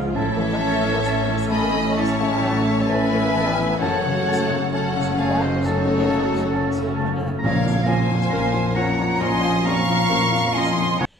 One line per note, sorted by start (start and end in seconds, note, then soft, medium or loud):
0.00 0.11 C#2 medium
0.00 0.17 G#2 medium
0.00 0.11 C#3 medium
0.00 0.18 C#3 medium
0.00 0.17 F3 medium
0.00 0.19 F3 medium
0.00 0.13 G#3 medium
0.00 0.15 G#3 medium
0.00 0.81 C#4 medium
0.00 0.13 F4 medium
0.00 0.17 G#4 medium
0.00 0.19 G#4 medium
0.00 2.43 C#5 medium
0.00 0.19 F5 medium
0.00 0.19 G#5 medium
0.12 3.76 A1 medium
0.12 1.92 A2 medium
0.12 3.84 A2 medium
0.12 3.76 A2 medium
0.12 3.76 A3 medium
0.12 1.04 A3 medium
0.12 0.30 C#4 medium
0.12 3.76 C#4 loud
0.12 0.60 E4 medium
0.12 1.48 A4 loud
0.12 1.52 C#5 medium
0.12 1.46 E5 loud
0.12 0.31 A5 medium
0.38 2.87 E3 medium
0.38 0.74 E3 medium
0.59 0.96 A3 medium
0.59 2.64 A3 medium
0.59 0.75 C#4 medium
0.59 1.04 C#4 medium
0.59 0.77 A5 medium
0.82 1.19 E3 medium
0.82 2.41 C#4 medium
1.05 1.95 A3 medium
1.05 1.94 C#4 medium
1.05 1.22 C#4 medium
1.05 1.42 C#5 medium
1.05 1.22 A5 medium
1.28 1.65 E3 soft
1.28 2.18 A4 medium
1.50 1.88 A3 medium
1.50 1.67 C#4 medium
1.50 1.97 D#5 loud
1.50 1.95 G#5 medium
1.50 1.66 A5 medium
1.50 1.96 B5 loud
1.75 2.11 E3 medium
1.95 3.77 A2 medium
1.95 2.86 C#4 medium
1.95 2.15 C#4 medium
1.95 2.87 E4 medium
1.95 2.86 E5 medium
1.95 2.88 A5 loud
1.95 2.13 A5 medium
1.99 2.90 C#5 medium
2.19 2.57 A3 medium
2.19 4.96 A4 medium
2.42 2.81 E3 medium
2.42 4.50 C#4 medium
2.42 2.59 C#4 medium
2.42 2.59 A5 medium
2.65 3.11 A3 medium
2.65 3.03 A3 medium
2.88 3.34 E3 medium
2.88 3.33 C#4 medium
2.88 3.05 C#4 medium
2.88 3.78 E4 medium
2.88 3.81 B4 loud
2.88 3.25 C#5 medium
2.88 3.80 E5 loud
2.88 3.80 G#5 loud
2.88 3.05 A5 medium
3.12 3.49 E3 soft
3.12 3.58 A3 medium
3.34 3.84 E3 medium
3.34 3.71 A3 medium
3.34 3.80 B3 medium
3.34 3.53 C#4 medium
3.34 3.50 A5 medium
3.58 3.81 E3 medium
3.58 4.27 A3 medium
3.78 7.39 F#1 medium
3.78 7.38 F#2 medium
3.78 7.47 F#2 medium
3.78 4.70 A3 medium
3.78 7.27 A3 medium
3.78 7.27 C#4 medium
3.78 3.97 C#4 medium
3.78 4.72 F#4 medium
3.78 4.71 A4 medium
3.78 4.71 C#5 medium
3.78 4.71 F#5 loud
3.78 3.98 A5 medium
3.82 5.60 F#2 medium
4.05 6.54 C#3 medium
4.05 4.41 C#3 medium
4.27 6.31 A3 medium
4.27 4.64 A3 medium
4.27 4.43 C#4 medium
4.27 4.44 A5 medium
4.51 4.87 C#3 medium
4.51 6.09 C#4 medium
4.72 5.61 A3 medium
4.72 4.88 C#4 medium
4.72 5.63 C#4 medium
4.72 5.17 A4 medium
4.72 5.17 C#5 medium
4.72 5.09 C#5 medium
4.72 5.17 F#5 loud
4.72 4.91 A5 medium
4.96 5.32 C#3 medium
4.96 5.86 A4 medium
5.17 5.55 A3 medium
5.17 5.33 C#4 medium
5.17 5.40 G#4 medium
5.17 5.42 C#5 medium
5.17 5.41 F5 loud
5.17 5.36 A5 medium
5.40 5.77 C#3 medium
5.40 5.61 F#4 medium
5.40 5.66 C5 medium
5.40 5.63 D#5 medium
5.61 7.39 F#2 medium
5.61 6.08 A3 medium
5.61 5.80 C#4 medium
5.61 6.53 D#4 medium
5.61 6.95 F#4 medium
5.61 6.99 A4 medium
5.61 6.97 C#5 loud
5.61 5.81 A5 medium
5.87 6.22 A3 soft
5.87 7.47 A4 medium
6.07 6.45 C#3 medium
6.07 6.53 F#3 medium
6.07 8.09 C#4 medium
6.07 6.26 C#4 medium
6.07 6.25 A5 medium
6.32 6.77 A3 medium
6.32 6.68 A3 soft
6.52 6.98 C#3 medium
6.52 7.42 A3 medium
6.52 7.41 C#4 medium
6.52 6.69 C#4 medium
6.52 6.69 A5 medium
6.57 6.91 C#5 medium
6.78 7.12 C#3 medium
6.78 7.21 A3 medium
6.96 7.47 C#3 medium
6.96 7.35 A3 medium
6.96 7.13 C#4 medium
6.96 7.12 A5 medium
7.21 7.43 C#3 medium
7.21 7.47 A3 medium
7.39 8.21 A#2 medium
7.39 7.50 F3 medium
7.39 7.50 C#4 medium
7.39 7.84 A#4 medium
7.39 7.55 A#5 medium
7.43 8.21 A#1 medium
7.43 9.17 A#1 medium
7.43 8.72 A#2 medium
7.43 11.04 A#2 medium
7.43 10.96 F3 medium
7.43 7.59 C#4 medium
7.43 10.96 C#4 loud
7.43 7.84 C#5 medium
7.43 7.85 F5 loud
7.66 8.01 F2 medium
7.66 10.08 A#3 soft
7.84 7.95 F3 medium
7.84 8.23 F3 medium
7.84 7.95 C#4 medium
7.84 8.03 C#4 medium
7.84 8.78 F5 loud
7.84 8.75 G#5 loud
7.84 8.00 A#5 medium
7.88 9.87 F3 medium
7.88 8.76 C5 medium
8.10 8.45 F2 medium
8.10 9.63 C#4 medium
8.30 9.10 A#1 medium
8.30 9.10 A#2 medium
8.30 8.38 F3 medium
8.30 8.38 C#4 medium
8.30 8.48 C#4 medium
8.30 11.04 A#4 medium
8.30 8.67 A#4 medium
8.30 8.46 A#5 medium
8.53 8.89 F2 medium
8.74 8.83 F3 medium
8.74 9.12 F3 medium
8.74 8.92 C#4 medium
8.74 8.84 C#4 medium
8.74 9.20 C#5 medium
8.74 9.19 C#5 medium
8.74 9.22 F#5 medium
8.74 8.90 A#5 medium
8.74 9.21 A#5 loud
8.99 9.34 F2 medium
8.99 11.04 A#5 medium
9.19 9.99 A#1 medium
9.19 10.96 A#1 medium
9.19 9.99 A#2 medium
9.19 9.28 F3 medium
9.19 9.35 C#4 medium
9.19 9.28 C#4 medium
9.19 11.05 C#5 medium
9.19 9.65 D#5 medium
9.19 9.67 G#5 medium
9.19 9.35 A#5 medium
9.19 9.64 C6 loud
9.45 9.79 F3 soft
9.64 10.02 F2 medium
9.64 9.73 F3 medium
9.64 11.05 C#4 medium
9.64 9.74 C#4 medium
9.64 9.82 C#4 medium
9.64 10.55 F5 loud
9.64 9.80 A#5 medium
9.64 10.55 A#5 loud
9.64 10.54 C#6 loud
9.88 10.31 F3 medium
9.88 10.24 F3 medium
10.08 10.89 A#1 medium
10.08 10.89 A#2 medium
10.08 10.19 F3 medium
10.08 10.53 A#3 medium
10.08 10.24 C#4 medium
10.08 10.18 C#4 medium
10.08 10.45 A#4 medium
10.08 10.25 A#5 medium
10.32 10.68 F2 medium
10.32 10.76 F3 medium
10.54 10.91 F3 medium
10.54 10.64 F3 medium
10.54 11.03 A#3 medium
10.54 10.71 C#4 medium
10.54 10.64 C#4 medium
10.54 11.00 D#5 medium
10.54 11.01 G#5 medium
10.54 10.72 A#5 medium
10.54 11.00 C6 loud
10.77 11.00 F2 medium
10.77 11.05 F3 medium
10.99 11.05 C#2 medium
10.99 11.05 C#3 medium
10.99 11.05 F3 medium
10.99 11.05 C#4 medium
10.99 11.05 C#5 loud
10.99 11.05 F#5 medium
10.99 11.05 G#5 medium
10.99 11.05 A#5 loud